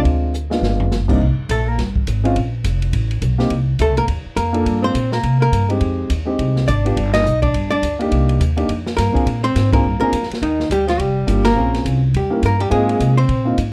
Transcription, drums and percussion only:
0.05 kick soft
0.05 ride soft
0.34 hi-hat pedal medium
0.51 snare soft
0.63 snare medium
0.80 floor tom medium
0.92 snare soft
0.92 hi-hat pedal soft
1.09 kick medium
1.09 crash medium
1.21 kick soft
1.49 kick soft
1.49 hi-hat pedal medium
1.49 ride medium
1.78 kick soft
1.78 snare soft
1.78 ride medium
1.96 kick medium
2.07 kick soft
2.07 hi-hat pedal medium
2.07 ride medium
2.25 ride soft
2.36 kick soft
2.36 ride medium
2.64 kick soft
2.64 hi-hat pedal medium
2.64 ride medium
2.82 ride soft
2.93 kick soft
2.93 ride medium
3.11 ride soft
3.21 kick soft
3.21 hi-hat pedal medium
3.21 ride medium
3.39 snare soft
3.50 kick soft
3.50 ride medium
3.79 kick soft
3.79 hi-hat pedal soft
3.79 ride medium
3.97 ride soft
4.08 kick soft
4.08 ride medium
4.37 kick soft
4.37 hi-hat pedal medium
4.37 ride medium
4.54 ride soft
4.66 kick soft
4.66 ride medium
4.94 kick soft
4.94 hi-hat pedal medium
4.94 ride medium
5.12 snare soft
5.23 kick soft
5.23 ride medium
5.52 kick soft
5.52 hi-hat pedal medium
5.52 ride medium
5.70 ride soft
5.81 kick soft
5.81 ride medium
6.10 kick soft
6.10 hi-hat pedal medium
6.10 ride medium
6.39 kick soft
6.39 ride medium
6.56 snare soft
6.68 kick soft
6.68 hi-hat pedal soft
6.68 ride medium
6.86 ride soft
6.97 kick soft
6.97 ride medium
7.14 snare medium
7.14 ride medium
7.26 hi-hat pedal medium
7.43 kick soft
7.43 ride soft
7.54 kick soft
7.54 ride medium
7.72 ride soft
7.83 kick soft
7.83 hi-hat pedal medium
7.83 ride medium
8.00 ride soft
8.11 kick soft
8.11 ride medium
8.29 ride soft
8.40 kick soft
8.40 hi-hat pedal medium
8.40 ride medium
8.57 ride soft
8.68 kick soft
8.68 ride medium
8.87 snare soft
8.98 kick soft
8.98 snare soft
8.98 hi-hat pedal medium
8.98 ride medium
9.15 kick soft
9.15 ride soft
9.26 kick soft
9.26 ride medium
9.45 ride soft
9.55 kick soft
9.55 snare soft
9.55 hi-hat pedal medium
9.55 ride medium
9.73 kick medium
9.73 ride medium
10.13 kick soft
10.13 hi-hat pedal medium
10.13 ride medium
10.23 snare soft
10.31 snare soft
10.31 ride soft
10.42 kick soft
10.42 ride medium
10.60 snare soft
10.70 kick soft
10.70 hi-hat pedal medium
10.70 ride medium
10.88 snare soft
10.88 ride soft
10.99 kick soft
10.99 ride medium
11.27 kick soft
11.27 hi-hat pedal medium
11.27 ride medium
11.45 snare medium
11.45 ride medium
11.74 snare soft
11.74 ride soft
11.85 kick soft
11.85 hi-hat pedal medium
11.85 ride medium
12.14 kick soft
12.14 ride medium
12.43 kick soft
12.43 hi-hat pedal soft
12.43 ride medium
12.60 ride soft
12.71 kick soft
12.71 ride medium
12.89 ride soft
13.00 kick soft
13.00 hi-hat pedal medium
13.00 ride medium
13.18 ride soft
13.29 kick soft
13.29 ride soft
13.58 kick soft
13.58 hi-hat pedal medium
13.58 ride medium

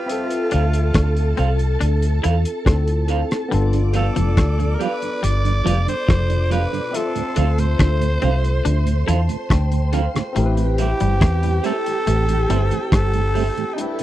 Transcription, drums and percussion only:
0.09 closed hi-hat medium
0.30 closed hi-hat medium
0.51 closed hi-hat medium
0.73 closed hi-hat medium
0.94 kick loud
0.94 cross-stick loud
0.94 closed hi-hat loud
1.17 closed hi-hat medium
1.37 closed hi-hat medium
1.59 closed hi-hat medium
1.81 closed hi-hat medium
2.02 closed hi-hat medium
2.24 closed hi-hat medium
2.45 closed hi-hat medium
2.66 kick loud
2.66 cross-stick loud
2.66 closed hi-hat medium
2.88 closed hi-hat medium
3.08 closed hi-hat medium
3.31 cross-stick medium
3.31 closed hi-hat medium
3.52 closed hi-hat medium
3.73 closed hi-hat medium
3.93 closed hi-hat medium
4.16 closed hi-hat medium
4.37 kick loud
4.37 cross-stick loud
4.37 closed hi-hat loud
4.60 closed hi-hat medium
4.81 closed hi-hat medium
5.02 closed hi-hat medium
5.24 closed hi-hat medium
5.45 closed hi-hat medium
5.67 closed hi-hat medium
5.88 closed hi-hat medium
6.09 kick loud
6.09 cross-stick loud
6.09 closed hi-hat loud
6.30 closed hi-hat medium
6.51 closed hi-hat medium
6.74 closed hi-hat medium
6.94 closed hi-hat medium
7.16 closed hi-hat medium
7.36 closed hi-hat medium
7.58 closed hi-hat medium
7.79 kick loud
7.79 cross-stick loud
7.79 closed hi-hat medium
8.02 closed hi-hat medium
8.22 closed hi-hat medium
8.44 closed hi-hat medium
8.65 closed hi-hat medium
8.87 closed hi-hat medium
9.08 closed hi-hat medium
9.29 closed hi-hat medium
9.50 kick loud
9.50 cross-stick loud
9.50 closed hi-hat medium
9.72 closed hi-hat medium
9.93 closed hi-hat medium
10.16 cross-stick medium
10.16 closed hi-hat medium
10.36 closed hi-hat medium
10.57 closed hi-hat medium
10.78 closed hi-hat medium
11.00 closed hi-hat medium
11.21 kick loud
11.21 cross-stick loud
11.21 closed hi-hat medium
11.43 closed hi-hat medium
11.64 closed hi-hat medium
11.86 closed hi-hat medium
12.07 closed hi-hat medium
12.29 closed hi-hat medium
12.50 closed hi-hat medium
12.71 closed hi-hat medium
12.92 kick loud
12.92 cross-stick loud
12.92 closed hi-hat loud
13.13 closed hi-hat medium
13.35 open hi-hat medium
13.58 closed hi-hat medium
13.78 closed hi-hat medium
13.99 closed hi-hat medium

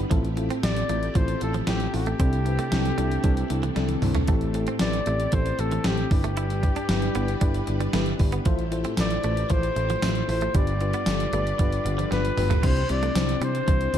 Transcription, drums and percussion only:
0.11 kick loud
0.11 closed hi-hat loud
0.25 closed hi-hat medium
0.37 closed hi-hat medium
0.50 closed hi-hat medium
0.63 snare loud
0.63 closed hi-hat medium
0.77 closed hi-hat medium
0.89 closed hi-hat medium
1.03 closed hi-hat soft
1.15 kick loud
1.15 closed hi-hat medium
1.28 closed hi-hat soft
1.41 closed hi-hat medium
1.54 closed hi-hat medium
1.67 snare loud
1.67 closed hi-hat medium
1.80 closed hi-hat soft
1.94 open hi-hat medium
2.06 closed hi-hat medium
2.20 kick loud
2.20 closed hi-hat medium
2.33 closed hi-hat soft
2.46 closed hi-hat medium
2.59 closed hi-hat medium
2.72 snare loud
2.72 closed hi-hat medium
2.85 closed hi-hat medium
2.98 closed hi-hat medium
3.12 closed hi-hat soft
3.24 kick loud
3.24 closed hi-hat medium
3.37 closed hi-hat medium
3.50 closed hi-hat medium
3.63 closed hi-hat medium
3.76 snare medium
3.76 closed hi-hat medium
3.89 closed hi-hat soft
3.89 high tom medium
4.02 mid tom medium
4.02 open hi-hat medium
4.14 closed hi-hat medium
4.14 floor tom medium
4.28 kick loud
4.28 closed hi-hat medium
4.41 closed hi-hat soft
4.54 closed hi-hat medium
4.67 closed hi-hat medium
4.79 snare loud
4.79 closed hi-hat medium
4.93 closed hi-hat medium
5.06 closed hi-hat medium
5.20 closed hi-hat soft
5.32 kick medium
5.32 closed hi-hat medium
5.46 closed hi-hat medium
5.59 closed hi-hat medium
5.71 closed hi-hat medium
5.84 snare loud
5.84 closed hi-hat medium
5.97 closed hi-hat soft
6.11 kick loud
6.11 open hi-hat medium
6.24 closed hi-hat medium
6.37 closed hi-hat medium
6.50 closed hi-hat soft
6.63 kick medium
6.63 closed hi-hat medium
6.76 closed hi-hat medium
6.89 snare loud
6.89 closed hi-hat medium
7.02 closed hi-hat medium
7.15 closed hi-hat medium
7.28 closed hi-hat soft
7.41 kick loud
7.41 closed hi-hat medium
7.54 closed hi-hat medium
7.67 closed hi-hat medium
7.80 closed hi-hat medium
7.93 snare loud
7.93 closed hi-hat medium
8.06 closed hi-hat soft
8.19 kick medium
8.19 open hi-hat medium
8.32 closed hi-hat medium
8.45 kick loud
8.45 closed hi-hat medium
8.59 closed hi-hat soft
8.72 closed hi-hat medium
8.84 closed hi-hat medium
8.97 snare loud
8.97 closed hi-hat medium
8.97 tambourine medium
9.11 closed hi-hat medium
9.24 closed hi-hat medium
9.37 closed hi-hat soft
9.50 kick loud
9.50 closed hi-hat loud
9.63 closed hi-hat medium
9.76 closed hi-hat medium
9.90 closed hi-hat medium
10.02 snare loud
10.02 closed hi-hat medium
10.02 tambourine medium
10.15 closed hi-hat soft
10.29 open hi-hat medium
10.41 closed hi-hat medium
10.54 kick loud
10.54 closed hi-hat loud
10.67 closed hi-hat medium
10.81 closed hi-hat medium
10.93 closed hi-hat medium
11.06 snare loud
11.06 closed hi-hat medium
11.06 tambourine medium
11.20 closed hi-hat medium
11.33 closed hi-hat medium
11.47 closed hi-hat soft
11.59 kick loud
11.59 closed hi-hat medium
11.72 closed hi-hat medium
11.86 closed hi-hat medium
11.99 closed hi-hat medium
12.12 snare medium
12.12 closed hi-hat medium
12.25 closed hi-hat soft
12.38 mid tom medium
12.38 open hi-hat medium
12.51 closed hi-hat medium
12.51 floor tom medium
12.63 kick loud
12.63 closed hi-hat loud
12.63 crash loud
12.77 closed hi-hat soft
12.89 closed hi-hat medium
13.03 closed hi-hat medium
13.15 snare loud
13.15 closed hi-hat loud
13.15 tambourine medium
13.29 closed hi-hat medium
13.41 closed hi-hat medium
13.55 closed hi-hat soft
13.68 kick loud
13.68 closed hi-hat loud
13.81 closed hi-hat medium
13.94 closed hi-hat medium

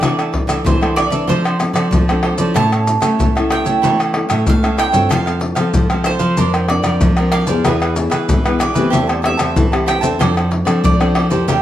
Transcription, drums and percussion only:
0.03 pandeiro medium
0.03 tamborim medium
0.03 maracas medium
0.03 surdo medium
0.19 pandeiro soft
0.19 tamborim medium
0.19 maracas soft
0.34 pandeiro medium
0.34 surdo medium
0.49 pandeiro medium
0.49 tamborim medium
0.49 maracas medium
0.66 pandeiro medium
0.66 maracas medium
0.66 surdo loud
0.83 pandeiro soft
0.83 tamborim medium
0.83 maracas soft
0.97 pandeiro medium
0.97 tamborim medium
0.97 maracas medium
1.12 pandeiro medium
1.12 maracas medium
1.29 pandeiro medium
1.29 maracas medium
1.29 surdo medium
1.45 pandeiro soft
1.45 tamborim medium
1.45 maracas soft
1.60 pandeiro medium
1.60 tamborim medium
1.60 maracas medium
1.76 pandeiro medium
1.76 tamborim medium
1.76 maracas medium
1.93 pandeiro medium
1.93 maracas medium
1.93 surdo medium
2.09 pandeiro soft
2.09 tamborim medium
2.09 maracas soft
2.23 pandeiro medium
2.23 tamborim medium
2.38 pandeiro medium
2.38 maracas medium
2.56 pandeiro medium
2.56 tamborim medium
2.56 maracas medium
2.56 surdo medium
2.72 pandeiro soft
2.72 tamborim medium
2.72 maracas soft
2.87 pandeiro medium
2.87 maracas medium
3.02 pandeiro medium
3.02 tamborim medium
3.02 maracas medium
3.20 pandeiro medium
3.20 maracas medium
3.20 surdo medium
3.37 pandeiro soft
3.37 tamborim medium
3.37 maracas soft
3.50 pandeiro medium
3.50 tamborim medium
3.66 pandeiro medium
3.66 maracas medium
3.84 pandeiro medium
3.84 maracas medium
3.84 surdo medium
4.00 pandeiro soft
4.00 tamborim medium
4.00 maracas soft
4.14 pandeiro medium
4.14 tamborim medium
4.30 pandeiro medium
4.30 tamborim medium
4.30 maracas medium
4.47 pandeiro medium
4.47 maracas medium
4.47 surdo loud
4.64 pandeiro soft
4.64 tamborim medium
4.64 maracas soft
4.78 pandeiro medium
4.78 tamborim medium
4.78 maracas medium
4.94 pandeiro medium
4.94 maracas medium
5.11 pandeiro medium
5.11 tamborim medium
5.11 maracas medium
5.11 surdo medium
5.27 pandeiro soft
5.27 tamborim medium
5.27 maracas soft
5.41 pandeiro medium
5.56 pandeiro medium
5.56 tamborim medium
5.56 maracas medium
5.74 pandeiro medium
5.74 maracas medium
5.74 surdo loud
5.90 pandeiro soft
5.90 tamborim medium
5.90 maracas soft
6.04 pandeiro medium
6.04 tamborim medium
6.04 maracas medium
6.19 pandeiro medium
6.19 maracas medium
6.37 pandeiro medium
6.37 maracas medium
6.37 surdo medium
6.54 pandeiro soft
6.54 tamborim medium
6.54 maracas soft
6.68 pandeiro medium
6.68 tamborim medium
6.84 pandeiro medium
6.84 tamborim medium
6.84 maracas medium
7.01 pandeiro medium
7.01 maracas medium
7.01 surdo loud
7.17 pandeiro soft
7.17 tamborim medium
7.17 maracas soft
7.32 pandeiro medium
7.32 tamborim medium
7.47 pandeiro medium
7.47 maracas medium
7.65 pandeiro medium
7.65 tamborim medium
7.65 maracas medium
7.65 surdo medium
7.82 pandeiro soft
7.82 tamborim medium
7.82 maracas soft
7.96 pandeiro medium
7.96 maracas medium
8.12 pandeiro medium
8.12 tamborim medium
8.12 maracas medium
8.29 pandeiro medium
8.29 maracas medium
8.29 surdo loud
8.46 pandeiro soft
8.46 tamborim medium
8.46 maracas soft
8.60 pandeiro medium
8.60 tamborim medium
8.60 maracas medium
8.76 pandeiro medium
8.76 maracas medium
8.93 pandeiro medium
8.93 maracas medium
8.93 surdo medium
9.09 pandeiro soft
9.09 tamborim medium
9.09 maracas soft
9.24 pandeiro medium
9.24 tamborim medium
9.39 pandeiro medium
9.39 tamborim medium
9.39 maracas medium
9.56 pandeiro medium
9.56 maracas medium
9.56 surdo loud
9.73 pandeiro soft
9.73 tamborim medium
9.73 maracas soft
9.88 pandeiro medium
9.88 tamborim medium
9.88 maracas medium
10.03 pandeiro medium
10.03 maracas medium
10.21 pandeiro medium
10.21 tamborim medium
10.21 maracas medium
10.21 surdo medium
10.37 pandeiro soft
10.37 tamborim medium
10.37 maracas soft
10.52 pandeiro medium
10.67 pandeiro medium
10.67 tamborim medium
10.67 maracas medium
10.84 pandeiro medium
10.84 maracas medium
10.84 surdo loud
11.01 pandeiro soft
11.01 tamborim medium
11.01 maracas soft
11.15 pandeiro medium
11.15 tamborim medium
11.31 pandeiro medium
11.31 maracas medium
11.48 pandeiro medium
11.48 maracas medium
11.48 surdo medium

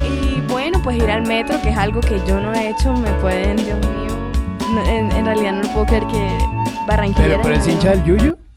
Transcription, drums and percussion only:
0.11 snare soft
0.23 kick medium
0.23 closed hi-hat medium
0.49 snare medium
0.49 closed hi-hat medium
0.74 kick medium
0.74 closed hi-hat medium
1.00 kick medium
1.00 closed hi-hat medium
1.25 closed hi-hat medium
1.51 snare loud
1.51 closed hi-hat medium
1.64 kick medium
1.76 closed hi-hat medium
2.02 kick loud
2.02 closed hi-hat medium
2.16 snare soft
2.28 kick medium
2.28 closed hi-hat medium
2.54 snare loud
2.54 closed hi-hat medium
2.80 kick medium
2.80 closed hi-hat medium
2.95 snare soft
3.06 closed hi-hat medium
3.31 closed hi-hat medium
3.44 kick medium
3.57 snare loud
3.57 closed hi-hat medium
3.83 kick medium
3.83 closed hi-hat medium
4.09 closed hi-hat medium
4.34 kick medium
4.34 closed hi-hat medium
4.60 snare loud
4.60 closed hi-hat medium
4.85 kick medium
4.85 closed hi-hat medium
5.11 kick medium
5.11 closed hi-hat medium
5.37 closed hi-hat medium
5.63 snare loud
5.63 closed hi-hat medium
5.88 kick loud
5.88 snare soft
5.88 closed hi-hat medium
6.14 closed hi-hat medium
6.28 snare soft
6.40 kick medium
6.40 closed hi-hat medium
6.66 snare medium
6.66 closed hi-hat medium
6.91 kick medium
6.91 closed hi-hat medium
7.06 snare soft
7.17 kick medium
7.17 closed hi-hat medium
7.43 closed hi-hat medium
7.55 kick medium
7.69 snare loud
7.69 closed hi-hat medium
7.94 closed hi-hat medium
8.19 kick loud
8.19 closed hi-hat medium

